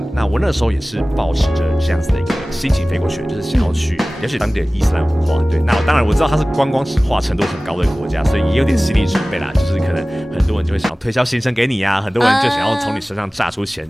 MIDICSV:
0, 0, Header, 1, 5, 480
1, 0, Start_track
1, 0, Key_signature, -6, "minor"
1, 0, Tempo, 857143
1, 787, Time_signature, 4, 2, 24, 8
1, 6103, End_track
2, 0, Start_track
2, 0, Title_t, "Upright piano"
2, 0, Program_c, 0, 0
2, 802, Note_on_c, 0, 73, 104
2, 1151, Note_off_c, 0, 73, 0
2, 1180, Note_on_c, 0, 70, 74
2, 1494, Note_off_c, 0, 70, 0
2, 1521, Note_on_c, 0, 73, 74
2, 2212, Note_off_c, 0, 73, 0
2, 2959, Note_on_c, 0, 70, 77
2, 3171, Note_off_c, 0, 70, 0
2, 3201, Note_on_c, 0, 70, 74
2, 3434, Note_off_c, 0, 70, 0
2, 3443, Note_on_c, 0, 68, 81
2, 3792, Note_off_c, 0, 68, 0
2, 4636, Note_on_c, 0, 73, 104
2, 4988, Note_off_c, 0, 73, 0
2, 5018, Note_on_c, 0, 70, 72
2, 5333, Note_off_c, 0, 70, 0
2, 5358, Note_on_c, 0, 73, 76
2, 6050, Note_off_c, 0, 73, 0
2, 6103, End_track
3, 0, Start_track
3, 0, Title_t, "Reed electric piano"
3, 0, Program_c, 1, 4
3, 0, Control_c, 1, 64, 127
3, 0, Note_on_c, 1, 49, 66
3, 0, Note_on_c, 1, 59, 61
3, 0, Note_on_c, 1, 63, 70
3, 0, Note_on_c, 1, 64, 65
3, 0, Note_on_c, 1, 66, 76
3, 0, Note_on_c, 1, 68, 72
3, 492, Note_off_c, 1, 49, 0
3, 495, Note_off_c, 1, 59, 0
3, 499, Note_off_c, 1, 63, 0
3, 503, Note_off_c, 1, 64, 0
3, 506, Note_off_c, 1, 66, 0
3, 538, Note_on_c, 1, 49, 76
3, 546, Note_on_c, 1, 59, 67
3, 552, Note_on_c, 1, 63, 67
3, 561, Note_on_c, 1, 64, 66
3, 568, Note_off_c, 1, 68, 0
3, 568, Note_on_c, 1, 68, 79
3, 768, Note_off_c, 1, 49, 0
3, 772, Note_off_c, 1, 59, 0
3, 775, Note_off_c, 1, 63, 0
3, 775, Note_on_c, 1, 51, 81
3, 780, Note_off_c, 1, 64, 0
3, 782, Note_on_c, 1, 58, 91
3, 783, Note_off_c, 1, 68, 0
3, 787, Note_on_c, 1, 61, 86
3, 793, Note_on_c, 1, 65, 84
3, 795, Control_c, 1, 64, 0
3, 799, Note_on_c, 1, 66, 83
3, 805, Note_on_c, 1, 68, 104
3, 903, Control_c, 1, 64, 127
3, 1572, Note_off_c, 1, 51, 0
3, 1575, Note_off_c, 1, 58, 0
3, 1578, Note_off_c, 1, 61, 0
3, 1581, Note_off_c, 1, 65, 0
3, 1584, Note_off_c, 1, 66, 0
3, 1587, Note_off_c, 1, 68, 0
3, 1636, Note_on_c, 1, 51, 75
3, 1643, Note_on_c, 1, 58, 66
3, 1648, Note_on_c, 1, 61, 64
3, 1654, Note_on_c, 1, 65, 71
3, 1659, Note_on_c, 1, 66, 57
3, 1665, Note_on_c, 1, 67, 63
3, 1686, Note_off_c, 1, 67, 0
3, 1702, Note_on_c, 1, 68, 86
3, 2523, Note_off_c, 1, 51, 0
3, 2526, Note_off_c, 1, 58, 0
3, 2529, Note_off_c, 1, 61, 0
3, 2532, Note_off_c, 1, 65, 0
3, 2535, Note_off_c, 1, 66, 0
3, 2556, Note_off_c, 1, 68, 0
3, 2694, Note_on_c, 1, 51, 97
3, 2700, Note_on_c, 1, 58, 88
3, 2706, Note_on_c, 1, 61, 84
3, 2712, Note_on_c, 1, 65, 84
3, 2718, Note_on_c, 1, 66, 89
3, 2723, Note_on_c, 1, 68, 110
3, 3378, Note_off_c, 1, 51, 0
3, 3381, Note_off_c, 1, 58, 0
3, 3384, Note_off_c, 1, 61, 0
3, 3387, Note_off_c, 1, 65, 0
3, 3390, Note_off_c, 1, 66, 0
3, 3393, Note_off_c, 1, 68, 0
3, 3415, Note_on_c, 1, 51, 65
3, 3421, Note_on_c, 1, 58, 58
3, 3427, Note_on_c, 1, 61, 53
3, 3431, Note_on_c, 1, 65, 60
3, 3438, Note_on_c, 1, 66, 59
3, 3443, Note_on_c, 1, 68, 75
3, 3547, Note_off_c, 1, 51, 0
3, 3551, Note_off_c, 1, 58, 0
3, 3554, Note_on_c, 1, 51, 65
3, 3556, Note_off_c, 1, 61, 0
3, 3558, Note_on_c, 1, 58, 68
3, 3559, Note_off_c, 1, 65, 0
3, 3562, Note_off_c, 1, 66, 0
3, 3564, Note_on_c, 1, 61, 63
3, 3565, Note_off_c, 1, 68, 0
3, 3570, Note_on_c, 1, 65, 71
3, 3577, Note_on_c, 1, 66, 62
3, 3583, Note_on_c, 1, 68, 79
3, 4331, Note_off_c, 1, 51, 0
3, 4333, Note_off_c, 1, 58, 0
3, 4337, Note_off_c, 1, 61, 0
3, 4339, Note_off_c, 1, 65, 0
3, 4343, Note_off_c, 1, 66, 0
3, 4346, Note_off_c, 1, 68, 0
3, 4377, Note_on_c, 1, 51, 83
3, 4383, Note_on_c, 1, 58, 75
3, 4389, Note_on_c, 1, 61, 61
3, 4395, Note_on_c, 1, 65, 69
3, 4401, Note_on_c, 1, 66, 68
3, 4407, Note_on_c, 1, 68, 86
3, 4608, Note_off_c, 1, 51, 0
3, 4611, Note_off_c, 1, 58, 0
3, 4614, Note_off_c, 1, 61, 0
3, 4617, Note_off_c, 1, 65, 0
3, 4617, Note_on_c, 1, 51, 98
3, 4620, Note_off_c, 1, 66, 0
3, 4622, Note_on_c, 1, 58, 90
3, 4623, Note_off_c, 1, 68, 0
3, 4628, Note_on_c, 1, 61, 88
3, 4634, Note_on_c, 1, 65, 84
3, 4640, Note_on_c, 1, 66, 75
3, 4645, Note_on_c, 1, 70, 97
3, 5413, Note_off_c, 1, 51, 0
3, 5416, Note_off_c, 1, 58, 0
3, 5419, Note_off_c, 1, 61, 0
3, 5421, Note_off_c, 1, 65, 0
3, 5425, Note_off_c, 1, 66, 0
3, 5427, Note_off_c, 1, 70, 0
3, 5480, Note_on_c, 1, 51, 73
3, 5484, Note_on_c, 1, 58, 73
3, 5491, Note_on_c, 1, 61, 72
3, 5496, Note_on_c, 1, 65, 62
3, 5503, Note_on_c, 1, 66, 73
3, 5509, Note_on_c, 1, 68, 77
3, 6103, Note_off_c, 1, 51, 0
3, 6103, Note_off_c, 1, 58, 0
3, 6103, Note_off_c, 1, 61, 0
3, 6103, Note_off_c, 1, 65, 0
3, 6103, Note_off_c, 1, 66, 0
3, 6103, Note_off_c, 1, 68, 0
3, 6103, End_track
4, 0, Start_track
4, 0, Title_t, "Sub bass"
4, 0, Program_c, 2, 38
4, 69, Note_on_c, 2, 37, 77
4, 280, Note_off_c, 2, 37, 0
4, 309, Note_on_c, 2, 37, 91
4, 431, Note_off_c, 2, 37, 0
4, 550, Note_on_c, 2, 32, 92
4, 671, Note_off_c, 2, 32, 0
4, 689, Note_on_c, 2, 34, 94
4, 777, Note_off_c, 2, 34, 0
4, 790, Note_on_c, 2, 39, 111
4, 1123, Note_off_c, 2, 39, 0
4, 1174, Note_on_c, 2, 41, 85
4, 1259, Note_off_c, 2, 41, 0
4, 1411, Note_on_c, 2, 41, 47
4, 1450, Note_off_c, 2, 41, 0
4, 1513, Note_on_c, 2, 41, 90
4, 1722, Note_off_c, 2, 41, 0
4, 1987, Note_on_c, 2, 39, 92
4, 2199, Note_off_c, 2, 39, 0
4, 2468, Note_on_c, 2, 34, 94
4, 2708, Note_on_c, 2, 39, 121
4, 2716, Note_off_c, 2, 34, 0
4, 3405, Note_off_c, 2, 39, 0
4, 3431, Note_on_c, 2, 32, 93
4, 3641, Note_off_c, 2, 32, 0
4, 3905, Note_on_c, 2, 34, 87
4, 4117, Note_off_c, 2, 34, 0
4, 4528, Note_on_c, 2, 34, 94
4, 4627, Note_on_c, 2, 39, 114
4, 4636, Note_off_c, 2, 34, 0
4, 4962, Note_off_c, 2, 39, 0
4, 5011, Note_on_c, 2, 41, 100
4, 5098, Note_off_c, 2, 41, 0
4, 5247, Note_on_c, 2, 41, 52
4, 5287, Note_off_c, 2, 41, 0
4, 5350, Note_on_c, 2, 41, 91
4, 5560, Note_off_c, 2, 41, 0
4, 5825, Note_on_c, 2, 39, 83
4, 6037, Note_off_c, 2, 39, 0
4, 6103, End_track
5, 0, Start_track
5, 0, Title_t, "Drums"
5, 789, Note_on_c, 9, 36, 97
5, 789, Note_on_c, 9, 42, 73
5, 845, Note_off_c, 9, 36, 0
5, 845, Note_off_c, 9, 42, 0
5, 1027, Note_on_c, 9, 54, 45
5, 1033, Note_on_c, 9, 42, 65
5, 1083, Note_off_c, 9, 54, 0
5, 1089, Note_off_c, 9, 42, 0
5, 1167, Note_on_c, 9, 42, 48
5, 1172, Note_on_c, 9, 36, 92
5, 1223, Note_off_c, 9, 42, 0
5, 1228, Note_off_c, 9, 36, 0
5, 1266, Note_on_c, 9, 42, 82
5, 1287, Note_on_c, 9, 38, 116
5, 1290, Note_on_c, 9, 39, 88
5, 1322, Note_off_c, 9, 42, 0
5, 1343, Note_off_c, 9, 38, 0
5, 1346, Note_off_c, 9, 39, 0
5, 1507, Note_on_c, 9, 54, 74
5, 1508, Note_on_c, 9, 42, 59
5, 1512, Note_on_c, 9, 36, 77
5, 1563, Note_off_c, 9, 54, 0
5, 1564, Note_off_c, 9, 42, 0
5, 1568, Note_off_c, 9, 36, 0
5, 1646, Note_on_c, 9, 42, 47
5, 1702, Note_off_c, 9, 42, 0
5, 1745, Note_on_c, 9, 42, 66
5, 1801, Note_off_c, 9, 42, 0
5, 1987, Note_on_c, 9, 36, 92
5, 1988, Note_on_c, 9, 54, 46
5, 1994, Note_on_c, 9, 42, 73
5, 2005, Note_on_c, 9, 38, 37
5, 2043, Note_off_c, 9, 36, 0
5, 2044, Note_off_c, 9, 54, 0
5, 2050, Note_off_c, 9, 42, 0
5, 2061, Note_off_c, 9, 38, 0
5, 2126, Note_on_c, 9, 42, 44
5, 2182, Note_off_c, 9, 42, 0
5, 2230, Note_on_c, 9, 42, 68
5, 2237, Note_on_c, 9, 38, 111
5, 2240, Note_on_c, 9, 39, 94
5, 2286, Note_off_c, 9, 42, 0
5, 2293, Note_off_c, 9, 38, 0
5, 2296, Note_off_c, 9, 39, 0
5, 2368, Note_on_c, 9, 42, 38
5, 2424, Note_off_c, 9, 42, 0
5, 2464, Note_on_c, 9, 54, 70
5, 2469, Note_on_c, 9, 42, 67
5, 2520, Note_off_c, 9, 54, 0
5, 2525, Note_off_c, 9, 42, 0
5, 2614, Note_on_c, 9, 42, 43
5, 2670, Note_off_c, 9, 42, 0
5, 2706, Note_on_c, 9, 42, 76
5, 2707, Note_on_c, 9, 36, 98
5, 2762, Note_off_c, 9, 42, 0
5, 2763, Note_off_c, 9, 36, 0
5, 2846, Note_on_c, 9, 42, 33
5, 2902, Note_off_c, 9, 42, 0
5, 2946, Note_on_c, 9, 54, 47
5, 2950, Note_on_c, 9, 42, 65
5, 3002, Note_off_c, 9, 54, 0
5, 3006, Note_off_c, 9, 42, 0
5, 3086, Note_on_c, 9, 42, 52
5, 3142, Note_off_c, 9, 42, 0
5, 3184, Note_on_c, 9, 42, 79
5, 3205, Note_on_c, 9, 38, 115
5, 3208, Note_on_c, 9, 39, 90
5, 3240, Note_off_c, 9, 42, 0
5, 3261, Note_off_c, 9, 38, 0
5, 3264, Note_off_c, 9, 39, 0
5, 3332, Note_on_c, 9, 42, 33
5, 3388, Note_off_c, 9, 42, 0
5, 3427, Note_on_c, 9, 42, 62
5, 3428, Note_on_c, 9, 54, 74
5, 3431, Note_on_c, 9, 36, 82
5, 3483, Note_off_c, 9, 42, 0
5, 3484, Note_off_c, 9, 54, 0
5, 3487, Note_off_c, 9, 36, 0
5, 3563, Note_on_c, 9, 42, 45
5, 3619, Note_off_c, 9, 42, 0
5, 3660, Note_on_c, 9, 42, 70
5, 3716, Note_off_c, 9, 42, 0
5, 3798, Note_on_c, 9, 42, 37
5, 3854, Note_off_c, 9, 42, 0
5, 3905, Note_on_c, 9, 36, 93
5, 3908, Note_on_c, 9, 54, 50
5, 3909, Note_on_c, 9, 42, 70
5, 3961, Note_off_c, 9, 36, 0
5, 3964, Note_off_c, 9, 54, 0
5, 3965, Note_off_c, 9, 42, 0
5, 4042, Note_on_c, 9, 42, 44
5, 4098, Note_off_c, 9, 42, 0
5, 4147, Note_on_c, 9, 42, 70
5, 4153, Note_on_c, 9, 38, 119
5, 4156, Note_on_c, 9, 39, 86
5, 4203, Note_off_c, 9, 42, 0
5, 4209, Note_off_c, 9, 38, 0
5, 4212, Note_off_c, 9, 39, 0
5, 4385, Note_on_c, 9, 36, 87
5, 4386, Note_on_c, 9, 54, 74
5, 4387, Note_on_c, 9, 42, 73
5, 4398, Note_on_c, 9, 38, 34
5, 4441, Note_off_c, 9, 36, 0
5, 4442, Note_off_c, 9, 54, 0
5, 4443, Note_off_c, 9, 42, 0
5, 4454, Note_off_c, 9, 38, 0
5, 4533, Note_on_c, 9, 42, 45
5, 4589, Note_off_c, 9, 42, 0
5, 4627, Note_on_c, 9, 36, 100
5, 4628, Note_on_c, 9, 42, 71
5, 4683, Note_off_c, 9, 36, 0
5, 4684, Note_off_c, 9, 42, 0
5, 4765, Note_on_c, 9, 42, 38
5, 4821, Note_off_c, 9, 42, 0
5, 4867, Note_on_c, 9, 54, 46
5, 4868, Note_on_c, 9, 42, 61
5, 4923, Note_off_c, 9, 54, 0
5, 4924, Note_off_c, 9, 42, 0
5, 5003, Note_on_c, 9, 42, 47
5, 5010, Note_on_c, 9, 36, 92
5, 5059, Note_off_c, 9, 42, 0
5, 5066, Note_off_c, 9, 36, 0
5, 5103, Note_on_c, 9, 42, 82
5, 5124, Note_on_c, 9, 38, 110
5, 5127, Note_on_c, 9, 39, 88
5, 5159, Note_off_c, 9, 42, 0
5, 5180, Note_off_c, 9, 38, 0
5, 5183, Note_off_c, 9, 39, 0
5, 5345, Note_on_c, 9, 42, 61
5, 5349, Note_on_c, 9, 54, 69
5, 5350, Note_on_c, 9, 36, 84
5, 5401, Note_off_c, 9, 42, 0
5, 5405, Note_off_c, 9, 54, 0
5, 5406, Note_off_c, 9, 36, 0
5, 5481, Note_on_c, 9, 42, 47
5, 5537, Note_off_c, 9, 42, 0
5, 5579, Note_on_c, 9, 42, 66
5, 5635, Note_off_c, 9, 42, 0
5, 5824, Note_on_c, 9, 36, 95
5, 5826, Note_on_c, 9, 54, 48
5, 5829, Note_on_c, 9, 42, 78
5, 5880, Note_off_c, 9, 36, 0
5, 5882, Note_off_c, 9, 54, 0
5, 5885, Note_off_c, 9, 42, 0
5, 5962, Note_on_c, 9, 42, 45
5, 6018, Note_off_c, 9, 42, 0
5, 6066, Note_on_c, 9, 42, 74
5, 6072, Note_on_c, 9, 38, 117
5, 6076, Note_on_c, 9, 39, 97
5, 6103, Note_off_c, 9, 38, 0
5, 6103, Note_off_c, 9, 39, 0
5, 6103, Note_off_c, 9, 42, 0
5, 6103, End_track
0, 0, End_of_file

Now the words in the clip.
嗯、那我那时候也是保持着这样子的一个心情飞过去，就是想要去了解当地的伊斯兰文化。对，那当然我知道它是观光化程度很高的国家，所以也有点心理准备啦。嗯嗯就是可能很多人就会想要推销行程给你啊，很多人就想要从你身上榨出钱。